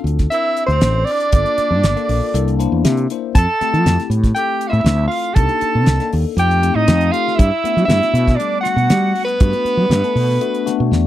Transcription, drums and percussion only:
0.07 closed hi-hat
0.19 kick, snare, closed hi-hat
0.32 closed hi-hat
0.57 closed hi-hat
0.70 closed hi-hat
0.81 snare, closed hi-hat
1.07 open hi-hat
1.20 closed hi-hat
1.32 kick, closed hi-hat
1.46 closed hi-hat
1.58 snare, closed hi-hat
1.83 snare, closed hi-hat
1.97 closed hi-hat
2.09 open hi-hat
2.35 closed hi-hat
2.48 closed hi-hat
2.60 closed hi-hat
2.85 snare, closed hi-hat
2.97 closed hi-hat
3.10 closed hi-hat
3.35 kick, closed hi-hat
3.61 snare, closed hi-hat
3.74 closed hi-hat
3.86 snare, closed hi-hat
4.00 snare, closed hi-hat
4.11 closed hi-hat
4.24 kick, snare, closed hi-hat
4.36 closed hi-hat
4.61 closed hi-hat
4.74 closed hi-hat
4.86 snare, closed hi-hat
5.11 open hi-hat
5.24 closed hi-hat
5.36 kick, closed hi-hat
5.49 closed hi-hat
5.61 closed hi-hat
5.86 snare, closed hi-hat
6.00 snare, closed hi-hat
6.12 open hi-hat
6.38 closed hi-hat
6.51 closed hi-hat
6.63 closed hi-hat
6.88 snare, closed hi-hat
7.01 closed hi-hat
7.14 closed hi-hat
7.28 snare
7.39 kick, closed hi-hat
7.65 closed hi-hat
7.78 closed hi-hat
7.90 snare, closed hi-hat
8.03 snare, closed hi-hat
8.15 closed hi-hat
8.28 kick, snare, closed hi-hat
8.40 closed hi-hat
8.65 snare, closed hi-hat
8.78 closed hi-hat
8.90 snare, closed hi-hat
9.15 open hi-hat
9.28 closed hi-hat
9.40 kick, closed hi-hat
9.53 closed hi-hat
9.66 closed hi-hat
9.91 snare, closed hi-hat
10.04 closed hi-hat
10.16 open hi-hat
10.30 snare
10.41 closed hi-hat
10.54 closed hi-hat
10.67 snare, closed hi-hat
10.92 snare

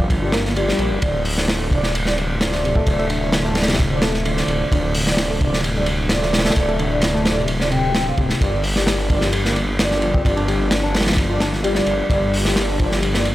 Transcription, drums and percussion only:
0.10 kick, ride
0.32 snare, ride
0.45 snare
0.56 ride
0.69 snare
0.79 ride
1.02 kick, ride
1.25 open hi-hat
1.38 snare
1.48 snare, ride
1.71 kick, ride
1.83 snare
1.95 ride
2.06 snare
2.18 ride
2.41 snare, ride
2.52 snare
2.65 ride
2.76 kick
2.87 kick, ride
2.99 ride
3.10 ride
3.32 snare, ride
3.55 snare, ride
3.62 snare, ride
3.68 snare, ride
3.73 snare, ride
3.80 kick, ride
4.02 snare, ride
4.14 snare
4.25 ride
4.37 snare
4.48 ride
4.72 kick, ride
4.95 open hi-hat
5.07 snare
5.17 snare, ride
5.41 kick, ride
5.54 snare
5.64 ride
5.86 ride
6.09 snare, ride
6.22 snare
6.33 snare, ride
6.38 snare, ride
6.45 snare, ride
6.50 snare, ride
6.56 kick, ride
6.69 ride
6.79 ride
7.02 snare, ride
7.25 snare, ride
7.48 ride
7.61 snare
7.72 ride
7.95 snare, ride
8.17 kick, ride
8.30 snare
8.41 kick, ride
8.64 open hi-hat
8.76 snare
8.87 snare, ride
9.10 kick, ride
9.21 snare
9.33 ride
9.45 snare
9.56 ride
9.79 snare, ride
9.91 snare
10.02 ride
10.14 kick
10.25 kick, ride
10.37 ride
10.48 ride
10.71 snare, ride
10.94 snare, ride
11.01 snare, ride
11.07 snare, ride
11.12 snare, ride
11.17 kick, ride
11.40 snare, ride
11.53 snare
11.64 ride
11.75 snare
11.86 ride
12.10 kick, ride
12.34 open hi-hat
12.45 snare
12.56 snare, ride
12.79 kick, ride
12.92 snare
13.03 ride
13.14 snare
13.25 ride

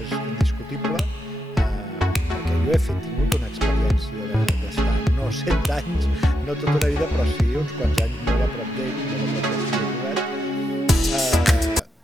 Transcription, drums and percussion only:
0.41 kick
0.99 finger snap, kick
1.57 kick
2.15 finger snap, kick
2.74 kick
3.32 finger snap, kick
3.90 kick
4.49 finger snap, kick
5.07 kick
5.65 finger snap, kick
6.23 kick
6.82 finger snap, kick
7.40 kick
7.98 finger snap, kick
10.89 kick, closed hi-hat, crash, tambourine, shaker
11.04 closed hi-hat, shaker
11.18 open hi-hat, tambourine, shaker
11.33 closed hi-hat, shaker
11.47 kick, clap, closed hi-hat, tambourine, shaker
11.62 closed hi-hat, shaker

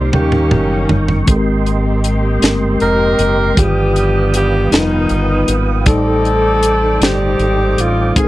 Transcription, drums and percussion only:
0.13 mid tom
0.32 mid tom
0.51 mid tom
0.89 floor tom
1.08 floor tom
1.27 kick, closed hi-hat
1.66 closed hi-hat
2.04 closed hi-hat
2.42 snare, closed hi-hat
2.80 closed hi-hat
3.19 closed hi-hat
3.57 kick, closed hi-hat
3.96 closed hi-hat
4.34 closed hi-hat
4.72 snare, closed hi-hat
5.09 closed hi-hat
5.48 closed hi-hat
5.86 kick, closed hi-hat
6.25 closed hi-hat
6.63 closed hi-hat
7.02 snare, closed hi-hat
7.39 closed hi-hat
7.78 closed hi-hat
8.16 kick, closed hi-hat

